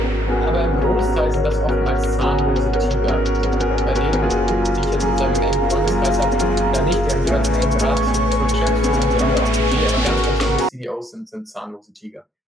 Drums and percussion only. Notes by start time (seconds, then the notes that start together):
0.03 snare
0.12 closed hi-hat, ride, cabasa
0.29 closed hi-hat, ride
0.46 closed hi-hat, ride, cabasa
0.56 cabasa
0.64 closed hi-hat, ride
0.73 snare, cabasa
0.82 closed hi-hat, ride, cabasa
0.90 snare
0.99 closed hi-hat, ride
1.08 snare
1.17 closed hi-hat, ride, cabasa
1.33 closed hi-hat, ride
1.51 closed hi-hat, ride, cabasa
1.60 ride
1.69 closed hi-hat, ride
1.86 closed hi-hat, ride, cabasa
1.95 cabasa
2.04 closed hi-hat, ride
2.13 cabasa
2.21 closed hi-hat, ride, cabasa
2.39 closed hi-hat, open hi-hat
2.47 snare
2.56 closed hi-hat, ride, cabasa
2.73 closed hi-hat, ride
2.83 snare
2.91 closed hi-hat, ride, cabasa
3.08 closed hi-hat, ride
3.26 closed hi-hat, ride, cabasa
3.35 cabasa
3.43 closed hi-hat, ride
3.52 snare, cabasa
3.60 closed hi-hat, ride, cabasa
3.70 snare
3.78 closed hi-hat, ride
3.87 snare
3.96 closed hi-hat, ride, cabasa
4.13 snare, closed hi-hat, ride
4.30 closed hi-hat, ride, cabasa
4.48 closed hi-hat, ride
4.65 closed hi-hat, ride, cabasa
4.75 cabasa
4.83 closed hi-hat, ride
4.92 cabasa
5.00 closed hi-hat, ride, cabasa
5.18 closed hi-hat, open hi-hat
5.27 snare
5.35 closed hi-hat, ride, cabasa
5.53 closed hi-hat, ride
5.62 snare
5.70 closed hi-hat, ride, cabasa
5.88 closed hi-hat, ride
6.05 closed hi-hat, ride, cabasa
6.14 cabasa
6.22 closed hi-hat, ride
6.32 snare, cabasa
6.40 closed hi-hat, ride, cabasa
6.49 snare
6.57 closed hi-hat, ride
6.66 snare
6.75 closed hi-hat, ride, cabasa
6.92 closed hi-hat, ride
7.10 closed hi-hat, ride, cabasa
7.18 ride
7.27 closed hi-hat, ride
7.45 closed hi-hat, ride, cabasa
7.54 cabasa
7.62 closed hi-hat, ride
7.71 cabasa
7.79 closed hi-hat, ride, cabasa
7.97 closed hi-hat, open hi-hat
8.06 snare
8.14 closed hi-hat, ride, cabasa
8.31 closed hi-hat, ride
8.41 snare
8.49 closed hi-hat, ride, cabasa
8.67 closed hi-hat, ride
8.84 snare, closed hi-hat, ride, cabasa
8.93 snare, ride, cabasa
8.97 snare, ride
9.02 closed hi-hat, ride
9.10 snare, cabasa
9.19 snare, closed hi-hat, ride, cabasa
9.27 snare, ride
9.37 snare, closed hi-hat, ride
9.46 snare, cabasa
9.54 closed hi-hat, ride, cabasa
9.71 snare, closed hi-hat, ride
9.80 snare
9.89 closed hi-hat, ride, cabasa
9.97 snare, ride
10.06 closed hi-hat, ride
10.23 closed hi-hat, ride
10.41 snare, closed hi-hat, ride
10.58 closed hi-hat, ride